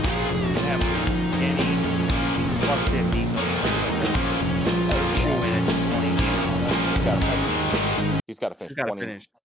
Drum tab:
HH |o-o-o-o-o-o-o-o-|o-o-o-o-o-o-o---|o-o-o-o-o-o-o-o-|o-o-o-o-o-o-o-o-|
SD |----o-------o---|----o-------o--o|----o-------o---|----o-------o---|
T1 |----------------|--------------o-|----------------|----------------|
BD |o-----o-o-------|o-----o-o-------|o-----o-o-------|o-----o-o-------|